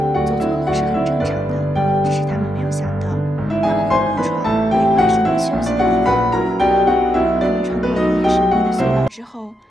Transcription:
0.00 0.11 D3 soft
0.00 0.12 C4 soft
0.00 0.12 D4 soft
0.00 0.12 G4 medium
0.00 0.14 G5 medium
0.14 0.41 D1 soft
0.14 0.41 D2 soft
0.14 0.40 F#4 medium
0.14 0.40 D5 medium
0.14 0.41 F#5 medium
0.40 0.65 D3 soft
0.40 0.65 C4 soft
0.40 0.65 D4 soft
0.40 0.66 E4 medium
0.40 0.67 E5 medium
0.67 0.93 D1 medium
0.67 0.94 D2 soft
0.67 0.93 F#4 medium
0.67 0.93 D5 medium
0.67 0.94 F#5 medium
0.94 1.19 D3 soft
0.94 1.19 C4 soft
0.94 1.19 D4 soft
0.94 1.20 E4 medium
0.94 1.21 E5 medium
1.20 1.48 G1 soft
1.20 1.48 G2 soft
1.20 1.48 D4 medium
1.20 1.73 B4 medium
1.20 1.75 D5 medium
1.49 1.74 D3 soft
1.49 1.74 B3 soft
1.49 1.74 D4 soft
1.75 2.02 G1 soft
1.75 2.03 G2 soft
1.75 3.06 G4 medium
1.75 3.06 D5 medium
1.75 3.10 G5 medium
2.04 2.28 D3 soft
2.04 2.28 B3 soft
2.04 2.28 D4 soft
2.30 2.56 G1 medium
2.30 2.56 G2 medium
2.57 2.81 D3 soft
2.57 2.81 B3 soft
2.57 2.82 D4 soft
2.84 3.10 G1 medium
2.84 3.10 G2 medium
3.11 3.35 D3 soft
3.11 3.35 B3 soft
3.11 3.35 D4 soft
3.38 3.64 G#1 medium
3.38 3.64 G#2 medium
3.50 3.63 E4 medium
3.50 3.64 E5 medium
3.63 3.88 E3 soft
3.63 3.88 B3 soft
3.63 3.88 D4 medium
3.63 3.89 G#4 medium
3.63 3.90 G#5 medium
3.90 4.17 G#1 medium
3.90 4.17 G#2 medium
3.90 4.16 C5 medium
3.90 4.16 G#5 medium
3.90 4.17 C6 loud
4.17 4.42 E3 soft
4.17 4.42 B3 soft
4.17 4.43 D4 medium
4.17 4.43 B4 medium
4.17 4.44 B5 medium
4.44 4.71 A1 medium
4.44 4.71 A2 medium
4.44 4.70 A4 medium
4.44 4.70 E5 medium
4.44 4.71 A5 medium
4.71 4.96 E3 medium
4.71 4.96 C4 soft
4.71 4.96 E4 medium
4.71 4.97 G4 medium
4.71 4.98 G5 loud
4.98 5.25 A1 medium
4.98 5.25 A2 medium
4.98 5.24 F#4 medium
4.98 5.25 F#5 loud
5.25 5.50 E3 medium
5.25 5.50 C4 medium
5.25 5.51 E4 medium
5.25 5.52 E5 loud
5.53 5.79 A#1 medium
5.53 5.79 A#2 medium
5.66 5.79 D4 medium
5.66 5.80 D5 loud
5.79 6.04 F#3 soft
5.79 6.04 C#4 medium
5.79 6.04 E4 medium
5.79 6.05 F#4 medium
5.79 6.05 F#5 loud
6.06 6.33 A#1 medium
6.06 6.33 A#2 medium
6.06 6.32 B4 medium
6.06 6.32 F#5 medium
6.06 6.33 B5 loud
6.32 6.58 F#3 medium
6.32 6.58 C#4 soft
6.32 6.58 E4 medium
6.32 6.59 A#4 medium
6.32 6.60 A#5 medium
6.60 6.87 B1 medium
6.60 6.87 B2 medium
6.60 6.86 G4 medium
6.60 6.86 D5 medium
6.60 6.87 G5 loud
6.87 7.12 F#3 medium
6.87 7.12 B3 medium
6.87 7.13 D4 medium
6.87 7.13 F#4 medium
6.87 7.15 F#5 medium
7.14 7.42 B1 medium
7.14 7.42 B2 medium
7.14 7.41 E4 medium
7.14 7.42 E5 medium
7.41 7.67 F#3 soft
7.41 7.67 B3 medium
7.41 7.68 D4 medium
7.41 7.69 D5 loud
7.69 7.96 B1 medium
7.69 7.96 B2 medium
7.83 7.96 B3 medium
7.83 7.97 B4 medium
7.96 8.21 F#3 soft
7.96 8.22 A3 soft
7.96 8.22 B3 medium
7.96 8.22 D#4 medium
7.96 8.23 D#5 medium
8.24 8.51 B1 medium
8.24 8.51 B2 medium
8.24 8.50 G4 medium
8.24 8.50 D#5 medium
8.24 8.51 G5 loud
8.51 8.76 F#3 medium
8.51 8.77 A3 soft
8.51 8.77 B3 soft
8.51 8.77 F#4 medium
8.51 8.79 F#5 medium
8.79 9.06 C2 medium
8.79 9.05 C3 medium
8.79 9.05 E4 medium
8.79 9.05 C5 medium
8.79 9.06 E5 medium

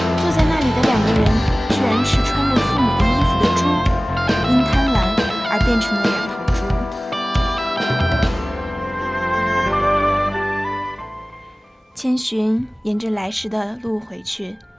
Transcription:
0.00 0.30 F2 loud
0.00 0.16 F3 medium
0.00 0.81 C4 medium
0.00 0.82 C4 medium
0.00 0.61 E4 medium
0.00 0.59 A4 loud
0.17 1.03 F3 medium
0.17 ride medium
0.17 tambourine medium
0.29 0.49 A1 medium
0.39 1.26 E4 medium
0.39 kick loud
0.39 ride medium
0.39 tambourine soft
0.60 0.82 F1 medium
0.60 0.82 E4 medium
0.60 0.83 A4 medium
0.60 1.27 A4 medium
0.60 ride medium
0.60 tambourine medium
0.72 tambourine soft
0.82 1.24 C4 medium
0.82 1.27 C4 medium
0.82 1.05 E4 medium
0.82 1.03 A4 medium
0.82 snare loud
0.82 ride medium
0.82 tambourine medium
0.94 1.25 A1 medium
0.94 tambourine medium
1.04 1.26 F3 medium
1.04 1.26 E4 medium
1.04 1.25 A4 medium
1.04 snare medium
1.16 floor tom medium
1.26 1.47 G1 medium
1.26 1.46 B3 medium
1.26 1.46 D4 medium
1.26 1.47 G4 loud
1.26 kick loud
1.26 crash medium
1.47 1.67 B3 medium
1.47 1.67 D4 medium
1.47 1.68 G4 medium
1.47 kick medium
1.68 2.00 G2 medium
1.68 1.90 B3 medium
1.68 1.90 D4 medium
1.68 1.91 G4 medium
1.68 snare loud
1.68 open hi-hat soft
1.91 2.13 B3 medium
1.91 2.13 D4 medium
1.91 2.13 G4 medium
1.91 2.55 E5 medium
2.02 2.23 G1 medium
2.13 2.33 B3 medium
2.13 2.34 D4 medium
2.13 2.34 G4 medium
2.13 kick loud
2.13 open hi-hat soft
2.34 2.65 G1 medium
2.34 2.55 B3 medium
2.34 2.55 D4 medium
2.34 2.56 G4 medium
2.56 2.77 B3 medium
2.56 2.77 D4 medium
2.56 2.77 G4 medium
2.56 2.78 D5 medium
2.56 snare loud
2.56 open hi-hat soft
2.67 2.78 B1 medium
2.77 3.40 F1 medium
2.77 2.99 F3 medium
2.77 2.99 A3 medium
2.77 2.99 C4 medium
2.77 2.99 F4 medium
2.77 2.99 B4 medium
2.99 3.20 F3 medium
2.99 3.20 A3 medium
2.99 3.20 C4 loud
2.99 3.21 F4 medium
2.99 3.85 C5 medium
2.99 kick loud
2.99 open hi-hat soft
3.20 3.41 F3 medium
3.20 3.42 A3 medium
3.20 3.42 C4 medium
3.20 3.43 F4 medium
3.20 kick medium
3.42 3.74 F2 medium
3.42 3.63 F3 medium
3.42 3.63 A3 medium
3.42 3.63 C4 medium
3.42 3.64 F4 medium
3.42 snare loud
3.42 open hi-hat soft
3.64 3.84 F3 medium
3.64 3.84 A3 medium
3.64 3.85 C4 medium
3.64 3.85 F4 medium
3.76 3.97 F1 medium
3.85 4.06 F3 medium
3.85 4.06 A3 medium
3.85 4.06 C4 medium
3.85 4.07 F4 loud
3.85 kick loud
3.85 open hi-hat soft
4.07 4.40 F1 medium
4.07 4.28 F3 medium
4.07 4.28 A3 medium
4.07 4.29 C4 medium
4.07 4.29 F4 medium
4.17 4.28 F5 medium
4.28 4.50 F3 medium
4.28 4.51 A3 medium
4.28 4.51 C4 medium
4.28 4.51 F4 medium
4.28 4.43 G5 medium
4.28 snare loud
4.28 open hi-hat soft
4.41 4.51 A1 medium
4.41 4.59 E5 medium
4.52 4.73 D2 medium
4.52 4.72 F3 medium
4.52 4.72 A3 medium
4.52 4.74 E4 medium
4.61 4.73 E5 medium
4.73 4.94 F3 medium
4.73 4.95 A3 medium
4.73 4.96 E4 loud
4.73 4.88 G5 medium
4.73 kick loud
4.73 open hi-hat soft
4.88 5.03 E5 medium
4.95 5.16 F3 medium
4.95 5.16 A3 medium
4.95 5.18 E4 medium
4.95 kick medium
5.04 5.18 E5 medium
5.17 5.39 F3 medium
5.17 5.40 A3 medium
5.17 5.41 E4 medium
5.17 5.30 G5 medium
5.17 snare loud
5.17 open hi-hat soft
5.30 5.45 E5 medium
5.40 5.60 F3 medium
5.40 5.61 A3 medium
5.40 5.61 E4 medium
5.45 6.23 F5 medium
5.61 5.82 F3 medium
5.61 5.83 A3 medium
5.61 5.83 E4 medium
5.61 kick medium
5.61 open hi-hat medium
5.84 6.04 F3 medium
5.84 6.04 A3 medium
5.84 6.04 E4 medium
6.04 6.25 F3 medium
6.04 6.25 A3 medium
6.04 6.26 E4 medium
6.04 snare loud
6.04 open hi-hat soft
6.26 6.48 G3 medium
6.26 6.48 B3 medium
6.26 6.49 E4 medium
6.48 6.69 G3 medium
6.48 6.69 B3 medium
6.48 6.70 E4 medium
6.48 kick loud
6.48 open hi-hat soft
6.70 6.91 G3 medium
6.70 6.91 B3 medium
6.70 6.91 E4 medium
6.70 kick medium
6.91 7.12 G3 medium
6.91 7.13 B3 medium
6.91 7.13 E4 medium
6.91 open hi-hat soft
7.12 7.33 G3 medium
7.12 7.34 B3 medium
7.12 7.34 E4 medium
7.12 7.56 D5 medium
7.34 7.55 G3 medium
7.34 7.55 B3 medium
7.34 7.56 E4 medium
7.34 kick medium
7.34 open hi-hat soft
7.56 7.77 G3 medium
7.56 7.77 B3 medium
7.56 7.78 E4 medium
7.56 7.77 E5 medium
7.77 7.98 G3 medium
7.77 7.99 B3 medium
7.77 7.99 E4 medium
7.77 7.99 G5 medium
7.77 snare soft
7.90 high tom soft
7.99 8.20 G3 medium
7.99 8.21 B3 medium
7.99 8.22 E4 medium
7.99 8.22 G5 medium
7.99 mid tom medium
8.12 floor tom medium
8.21 11.98 G3 medium
8.21 12.00 B3 medium
8.21 12.02 D4 medium
8.21 kick medium
8.21 snare medium
8.21 splash medium

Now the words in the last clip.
坐在那里的两个人，居然是穿着父母的衣服的猪，因贪婪而变成了两头猪。千寻沿着来时的路回去，